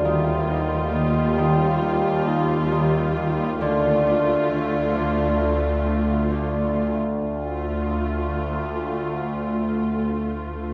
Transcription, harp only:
\new Staff \with { instrumentName = "Harp" } { \clef bass \time 4/4 \key d \phrygian \tempo 4 = 67 ees8 ees'8 ees8 ees8 ees8 ees'8 ees8 ees8 | d8 d'8 d8 d8 d8 d'8 d8 d8 | r1 | }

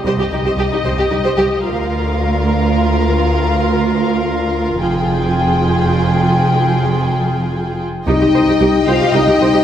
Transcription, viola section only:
\new Staff \with { instrumentName = "Viola section" } { \time 6/8 \key c \minor \tempo 4. = 75 g'16 g'16 g'16 g'16 g'16 g'16 g'16 g'16 g'16 g'16 g'16 r16 | f'2.~ | f'2. | f'2.~ |
f'2~ f'8 r8 | <ees' g'>16 g'16 <g' c''>16 g'16 <ees' g'>16 r16 <g' c''>16 g'16 <ees' g'>16 g'16 <g' c''>16 g'16 | }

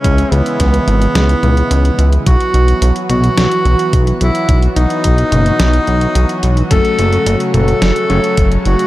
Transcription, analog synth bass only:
\new Staff \with { instrumentName = "Analog synth bass" } { \clef bass \time 4/4 \key b \mixolydian \tempo 4 = 108 cis,8 cis,8 cis,8 gis,,8 cis,8 cis,8 cis,8 cis,8 | b,,8 b,,8 b,,8 b,,8 b,,8 b,,8 b,,8 b,,8 | b,,8 b,,8 b,,8 fis,,8 b,,8 b,,8 b,,8 b,,8 | fis,,8 fis,,8 fis,,8 fis,,8 fis,,8 fis,,8 fis,,8 fis,,8 | }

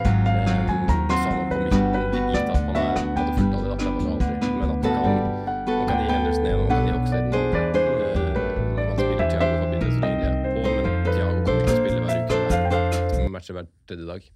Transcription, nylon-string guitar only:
\new Staff \with { instrumentName = "Nylon-string guitar" } { \time 4/4 \key g \major \tempo 4 = 145 << { <fis c' f'>4 <fis c' f'>4. <fis c' f'>4. | <b d' fis'>8 r8 <b d' fis'>4 r8 <b d' fis'>4 <b d'>8~ | <b d'>4 <b d'>4. <b d'>4 <b fis' a'>8~ | <b fis' a'>4 r8 <b fis' a'>4 <b a'>4. |
<d' a' cis''>4 r8 <d' aes' c''>4 <d' gis' c''>4 <d' g'>8~ | <d' g'>4. <d' g' c''>4 <d' g' c''>4 <ees' bes'>8~ | <ees' bes'>4. <ees' a' c''>4 <ees' a'>4 <d' a' c''>8~ | <d' a' c''>4. <d' a' c''>4 <d' a' c''>4. | } \\ { aes,2 ees2 | g2 d2 | g2 d2 | g2 d2 |
b2 e2 | a2 e2 | c'2 f2 | bes2 f2 | } >> }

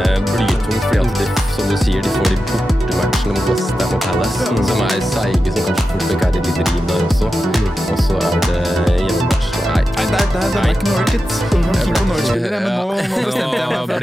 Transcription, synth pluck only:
\new Staff \with { instrumentName = "Synth pluck" } { \time 4/4 \key e \minor \tempo 4 = 136 b'16 d''16 d'16 g''16 g'16 a'16 b'16 d''16 d'16 g''16 g'16 a'16 b'16 d''16 d'16 g''16 | b16 b16 e'16 fis'16 fis16 b'16 b16 b16 e'16 fis'16 fis16 b'16 b16 b16 e'16 fis'16 | fis16 b'16 b16 b16 e'16 fis'16 fis16 b'16 b16 b16 e'16 fis'16 fis16 b'16 b16 b16 | e'16 fis'16 a'16 b'16 b16 e''16 e'16 fis'16 a'16 b'16 b16 e''16 e'16 fis'16 a'16 b'16 |
b16 e''16 e'16 fis'16 a'16 b'16 b16 e''16 e'16 fis'16 a'16 b'16 b16 e''16 e'16 fis'16 | d''16 e''16 e'16 a''16 a'16 b'16 d''16 e''16 e'16 a''16 a'16 b'16 d''16 e''16 e'16 a''16 | a'16 b'16 d''16 e''16 e'16 a''16 a'16 b'16 d''16 e''16 e'16 a''16 a'16 b'16 d''16 e''16 | }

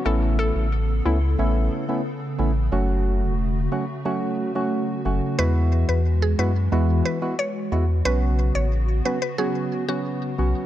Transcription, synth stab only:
\new Staff \with { instrumentName = "Synth stab" } { \time 4/4 \key e \major \tempo 4 = 90 <a b cis' e'>4 r8 <a b cis' e'>16 r16 <a b cis' e'>8. <a b cis' e'>16 r8 <a b cis' e'>16 r16 | <fis a cis' fis'>4 r8 <fis a cis' fis'>16 r16 <fis a cis' fis'>8. <fis a cis' fis'>8. <fis a cis' fis'>8 | <gis b e' fis'>4 r8 <gis b e' fis'>16 r16 <gis b e' fis'>8. <gis b e' fis'>16 r8 <gis b e' fis'>16 r16 | <fis b cis' fis'>4 r8 <fis b cis' fis'>16 r16 <fis b cis' fis'>8. <fis b cis' fis'>8. <fis b cis' fis'>8 | }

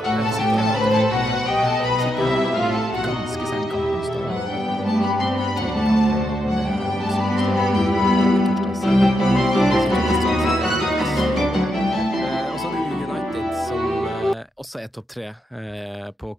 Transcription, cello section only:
\new Staff \with { instrumentName = "Cello section" } { \time 3/4 \key e \minor \tempo 4 = 165 a,4 a,4 a,4 | b,4 b,4 b,4 | c4 a,4 b,4 | e,4 e,4 e,8 fis8 |
\key g \major g4 a8 b8 c'8 b8 | fis8 a4. r8 fis8 | g4 a8 b8 c'8 b8 | g8 b4. r4 |
\key e \minor g4 b8 c'8 d'8 c'8 | b4 dis'8 e'8 fis'8 dis'8 | b8 c'8 d'8 fis8 g8 a8 | c'4 b4. r8 |
e,2. | }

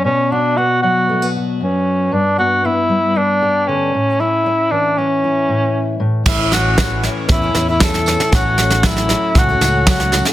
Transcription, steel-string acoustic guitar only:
\new Staff \with { instrumentName = "Steel-string acoustic guitar" } { \time 4/4 \key a \mixolydian \tempo 4 = 116 << { r8 fis'8 b4 a16 b16 fis'4. | r8 b8 b4 b8 g'4 r8 | cis'8 cis'4 cis'8 e'4. r8 | cis'8 cis'4 e'8 cis'8 cis'8 e'8 cis'16 e'16 |
cis'8 a4 cis'8 cis'8 r8 cis'8 cis'8 | } \\ { b,4. fis4. fis,4 | g,4. g4. d8 a,8~ | a,4 e4. a,4 a,8 | a,4 e4 a,4 e4 |
a,4 fis4 a,4 fis4 | } >> }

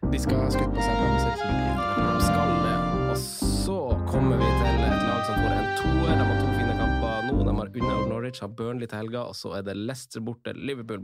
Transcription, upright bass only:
\new Staff \with { instrumentName = "Upright bass" } { \clef bass \time 4/4 \key c \minor \tempo 4 = 124 c,8 g,,4. c,8 r8 c,8 r8 | bes,,8 f,,4. c,8 r8 g,,8 r8 | f,8 c,4. g,,8 r8 g,,8 r8 | c,8 g,,4. c,8 r8 g,,8 r8 |
c,8 r2. r8 | }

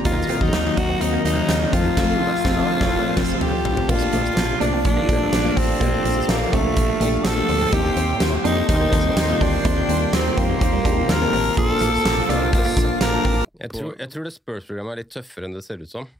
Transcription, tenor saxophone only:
\new Staff \with { instrumentName = "Tenor saxophone" } { \time 4/4 \key bes \major \tempo 4 = 125 f'8. ees'8. ges'8 ees'8 ees'4 f'8~ | f'2. g'4 | f'4. d'8 d'4. c'8~ | c'4 bes8 a4. a'4 |
g'4 r8 ees'8 ees'4. d'8~ | d'4 c'8 bes4. bes'4 | a'4. f'8 f'4 bes'4 | }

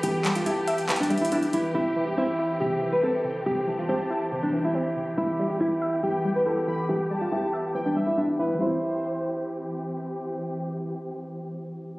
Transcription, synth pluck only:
\new Staff \with { instrumentName = "Synth pluck" } { \clef bass \time 4/4 \key c \major \tempo 4 = 140 <e g e'>8 g8 e'8 e''8 e8 g8 e'8 e8 | c8 e8 c'8 e'8 c8 e8 c'8 c8 | c8 e8 c'8 e'8 c8 e8 c'8 c8 | e8 g8 e'8 e''8 e8 g8 e'8 e8 |
e8 g8 e'8 e''8 e8 g8 e'8 e8 | <e g c' e'>1~ | <e g c' e'>1 | }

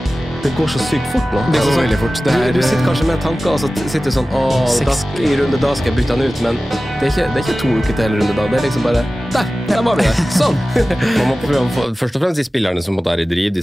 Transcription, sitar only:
\new Staff \with { instrumentName = "Sitar" } { \time 4/4 \key d \major \tempo 4 = 81 r4 b4 a4 b8 d'8~ | d'8 r2. r8 | r4 b4 a4 b8 d'8~ | d'8 r2. r8 | }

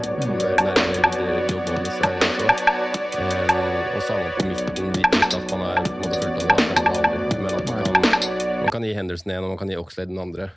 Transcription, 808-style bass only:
\new Staff \with { instrumentName = "808-style bass" } { \clef bass \time 4/4 \key b \minor \tempo 4 = 165 b,,4. b,,4 b,,4. | b,,2 b,,2 | b,,4. r2 r8 | b,,4. b,,2~ b,,8~ |
b,,8 a,,2 d,4. | b,,4. b,,2~ b,,8 | }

